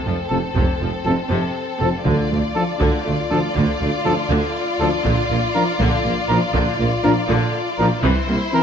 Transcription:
Already playing: violin section C4 A4
0.05 tuba F1, double bass section F1, cello section F2, viola section F3
0.29 tuba F1, double bass section F1, cello section F2, viola section C3, french horn section F3 C4, trumpet A4
0.55 tuba F1, double bass section F1, cello section F2, viola section C3, taiko
0.80 tuba F1, double bass section F1, cello section F2, viola section F3
1.05 tuba F1, double bass section F1, cello section F2, viola section C3, french horn section F3 C4, trumpet A4
1.30 tuba F1, double bass section F1, cello section F2, viola section C3
1.79 tuba F1, double bass section F1, cello section F2, viola section C3, french horn section F3 C4, trumpet A4
2.05 tuba D2, cello section D2, double bass section D2, viola section D3, timpani D3, violin section F4 D5, taiko
2.30 tuba D2, double bass section D2, cello section D2, viola section A3
2.55 french horn section F3 D4, trumpet A4
2.79 tuba D2, double bass section D2, cello section D2, viola section D3, taiko
3.05 tuba D2, double bass section D2, cello section D2, viola section A3
3.30 tuba D2, double bass section D2, cello section D2, viola section F3, french horn section F3 D4, trumpet A4
3.54 tuba D2, double bass section D2, cello section D2, viola section D3, taiko
3.80 double bass section D2, tuba D2, cello section D2, viola section A3
4.05 double bass section D2, tuba D2, cello section D2, viola section F3, french horn section F3 D4, trumpet A4
4.30 double bass section D2, tuba D2, cello section D2, viola section D3
4.80 cello section D2, tuba D2, double bass section D2, viola section F3, french horn section F3 D4, trumpet A4
5.05 tuba A#1, double bass section A#1, cello section A#2, viola section D3, taiko
5.30 tuba A#1, double bass section A#1, cello section A#2, viola section A#3
5.54 french horn section F3 D4, trumpet A#4
5.80 tuba A#1, double bass section A#1, cello section A#2, viola section D3, taiko
6.04 tuba A#1, double bass section A#1, cello section A#2, viola section A#3
6.29 tuba A#1, double bass section A#1, cello section A#2, viola section F3, french horn section F3 D4, trumpet A#4
6.54 double bass section A#1, tuba A#1, cello section A#2, viola section D3, taiko
6.79 tuba A#1, double bass section A#1, cello section A#2, viola section A#3
7.03 double bass section A#1, tuba A#1, cello section A#2, viola section F3, french horn section F3 D4, trumpet A#4
7.28 tuba A#1, double bass section A#1, cello section A#2, viola section D3
7.78 double bass section A#1, tuba A#1, cello section A#2, french horn section F3 D4, viola section F3, trumpet A#4
8.03 double bass section C2, tuba C2, cello section C3, viola section E3, violin section E4 C5, taiko
8.29 double bass section C2, tuba C2, cello section C3, viola section A#3
8.53 french horn section E3 C4, trumpet A#4

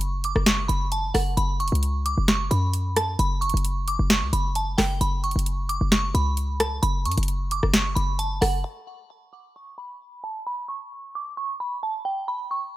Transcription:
Already playing: 808-style bass F#1, synth bell C#6
0.01 closed hi-hat
0.24 synth bell D6, closed hi-hat
0.36 808-style bass F#1, cross-stick
0.46 synth bell C#6, snare, closed hi-hat
0.68 808-style bass F#1, synth bell B5, closed hi-hat
0.92 synth bell A5, closed hi-hat
1.14 808-style bass F#1, synth bell F#5, cross-stick, open hi-hat
1.37 808-style bass F#1, synth bell B5, closed hi-hat
1.60 synth bell C#6, closed hi-hat
1.68 closed hi-hat
1.72 808-style bass C#2, closed hi-hat
1.83 closed hi-hat
2.06 synth bell D6, closed hi-hat
2.18 808-style bass F#1
2.28 synth bell C#6, snare, closed hi-hat
2.51 808-style bass F#2, synth bell B5, closed hi-hat
2.73 closed hi-hat
2.96 synth bell A5, cross-stick, closed hi-hat
3.19 808-style bass F#1, synth bell B5, closed hi-hat
3.41 synth bell C#6, closed hi-hat
3.50 closed hi-hat
3.54 808-style bass F#1, closed hi-hat
3.65 closed hi-hat
3.88 synth bell D6, closed hi-hat
3.99 808-style bass F#1
4.10 synth bell C#6, snare, closed hi-hat
4.22 808-style bass C#2
4.33 808-style bass F#1, synth bell B5, closed hi-hat
4.55 synth bell A5, closed hi-hat
4.78 808-style bass F#1, synth bell G5, cross-stick, snare, open hi-hat
5.01 808-style bass F#1, synth bell B5, closed hi-hat
5.24 synth bell C#6, closed hi-hat
5.31 closed hi-hat
5.36 808-style bass F#1, closed hi-hat
5.46 closed hi-hat
5.69 synth bell D6, closed hi-hat
5.81 808-style bass F#1
5.92 synth bell C#6, snare, closed hi-hat
6.15 808-style bass C#2, synth bell B5, closed hi-hat
6.37 closed hi-hat
6.60 synth bell A5, cross-stick, closed hi-hat
6.83 808-style bass F#1, synth bell B5, closed hi-hat
7.05 808-style bass F#2, synth bell C#6, closed hi-hat
7.12 closed hi-hat
7.18 808-style bass F#1, closed hi-hat
7.23 closed hi-hat
7.28 closed hi-hat
7.51 synth bell D6, closed hi-hat
7.63 808-style bass F#1, cross-stick
7.74 synth bell C#6, snare, closed hi-hat
7.95 808-style bass F#1, synth bell B5, closed hi-hat
8.19 synth bell A5, closed hi-hat
8.41 808-style bass F#1, synth bell F#5, cross-stick, open hi-hat
8.64 synth bell B5
8.87 synth bell C#6
9.33 synth bell D6
9.56 synth bell C#6
9.78 synth bell B5
10.24 synth bell A5
10.47 synth bell B5
10.68 synth bell C#6
11.15 synth bell D6
11.37 synth bell C#6
11.60 synth bell B5
11.83 synth bell A5
12.05 synth bell G5
12.28 synth bell B5
12.51 synth bell C#6

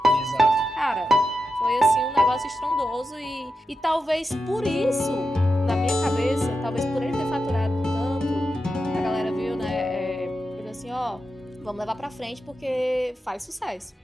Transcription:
0.05 upright piano B5
0.40 upright piano A5
1.11 upright piano B5
1.81 upright piano A5
2.17 upright piano B5
4.31 steel-string acoustic guitar B2
4.65 steel-string acoustic guitar C#4
5.00 steel-string acoustic guitar A4
5.35 steel-string acoustic guitar F#2
5.69 steel-string acoustic guitar F#4
5.88 steel-string acoustic guitar A4
6.06 steel-string acoustic guitar D4
6.41 steel-string acoustic guitar B2
6.78 steel-string acoustic guitar C#4
7.13 steel-string acoustic guitar A4
7.49 steel-string acoustic guitar F#2
7.84 steel-string acoustic guitar A4
8.21 steel-string acoustic guitar D4
8.55 steel-string acoustic guitar B2
8.65 steel-string acoustic guitar F#3
8.75 steel-string acoustic guitar C#4
8.85 steel-string acoustic guitar D4
8.95 steel-string acoustic guitar F#4
9.62 steel-string acoustic guitar C#5
9.68 steel-string acoustic guitar F#5

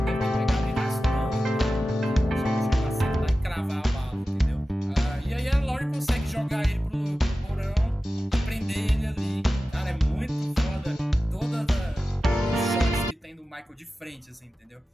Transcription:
Already playing: fingered electric bass A1, tonewheel organ C3 A3 G4, tine electric piano A3 C4 G4
0.07 clean electric guitar C4 G4 A4
0.20 fingered electric bass A2, tine electric piano A3 C4 G4, clean electric guitar C4 G4 A4, open hi-hat
0.33 fingered electric bass A2, muted clean electric guitar stroke, closed hi-hat
0.48 fingered electric bass A1, muted clean electric guitar stroke, kick, snare, clap, closed hi-hat
0.63 muted clean electric guitar stroke
0.76 fingered electric bass A2, clean electric guitar C4 G4 A4, open hi-hat
0.90 muted clean electric guitar stroke, closed hi-hat
1.04 fingered electric bass A1, tine electric piano A3 C4 G4, clean electric guitar C4 G4 A4, tonewheel organ A4, kick, closed hi-hat
1.18 muted clean electric guitar stroke
1.32 fingered electric bass A2, muted clean electric guitar stroke, open hi-hat
1.45 clean electric guitar C4 G4 C5, closed hi-hat
1.59 fingered electric bass A1, tine electric piano A3 C4 D4, clean electric guitar C4 G4 A4, kick, snare, clap, closed hi-hat
1.62 clap
1.74 muted clean electric guitar stroke
1.88 fingered electric bass A2, muted clean electric guitar stroke, open hi-hat
2.03 clean electric guitar C4 G4 C5, closed hi-hat
2.16 fingered electric bass E2, muted clean electric guitar stroke, kick, closed hi-hat
2.31 clean electric guitar C4 G4 A4
2.43 fingered electric bass A2, tine electric piano A3 C4 G4, clean electric guitar C4 G4 A4, open hi-hat
2.58 muted clean electric guitar stroke, closed hi-hat
2.73 fingered electric bass A2, muted clean electric guitar stroke, kick, snare, clap
2.86 muted clean electric guitar stroke, high tom
3.00 fingered electric bass F#1, clean electric guitar C4 G4 A4, mid tom
3.14 muted clean electric guitar stroke, floor tom
3.28 fingered electric bass G1, kick, closed hi-hat
3.57 fingered electric bass G2
3.70 closed hi-hat
3.84 fingered electric bass G1, kick, snare, clap, closed hi-hat
3.86 clap
4.13 fingered electric bass G2
4.26 fingered electric bass G2, closed hi-hat
4.40 fingered electric bass D2, kick, closed hi-hat
4.70 fingered electric bass G2
4.81 closed hi-hat
4.96 fingered electric bass C2, kick, snare, clap, closed hi-hat
4.98 clap
5.25 fingered electric bass C#2
5.38 closed hi-hat
5.52 fingered electric bass D2, kick, closed hi-hat
5.81 fingered electric bass D3
5.94 closed hi-hat
6.08 fingered electric bass D2, kick, snare, clap, closed hi-hat
6.10 clap
6.37 fingered electric bass D3
6.51 fingered electric bass D3, closed hi-hat
6.64 fingered electric bass A1, kick, closed hi-hat
6.93 fingered electric bass D3
7.06 closed hi-hat
7.20 fingered electric bass F1, kick, snare, clap, closed hi-hat
7.49 fingered electric bass F#1
7.63 closed hi-hat
7.77 fingered electric bass G1, kick, closed hi-hat
8.04 fingered electric bass G2, open hi-hat
8.18 closed hi-hat
8.32 fingered electric bass G1, kick, snare, clap, closed hi-hat
8.35 clap
8.61 fingered electric bass G2, open hi-hat
8.75 fingered electric bass G2, closed hi-hat
8.88 fingered electric bass D2, kick, closed hi-hat
9.17 fingered electric bass G2, open hi-hat
9.30 closed hi-hat
9.45 fingered electric bass C2, kick, snare, clap, closed hi-hat
9.47 clap
9.73 fingered electric bass C#2, open hi-hat
9.87 closed hi-hat
10.01 fingered electric bass D2, kick, closed hi-hat
10.28 fingered electric bass D3, open hi-hat
10.42 closed hi-hat
10.57 fingered electric bass D2, kick, snare, clap, closed hi-hat
10.59 clap
10.85 fingered electric bass D3, open hi-hat
10.99 fingered electric bass D3, closed hi-hat
11.13 fingered electric bass A1, kick, closed hi-hat
11.41 fingered electric bass D3, open hi-hat
11.54 closed hi-hat
11.68 fingered electric bass F1, kick, snare, clap, closed hi-hat
11.96 fingered electric bass F#1, open hi-hat
12.10 closed hi-hat
12.24 fingered electric bass G1, tonewheel organ A#2 A#3 F4, tine electric piano G3 D4 F4 A4 A#4, clean electric guitar A#3 F4 A4, string section F4 F5, kick, crash
12.51 fingered electric bass G2, clean electric guitar A#3 F4 A#4, open hi-hat
12.67 clean electric guitar A#3 F4 A#4
12.80 fingered electric bass G1, muted clean electric guitar stroke, kick, snare, clap, closed hi-hat
12.93 clean electric guitar A#3 F4 A4
13.08 muted clean electric guitar stroke

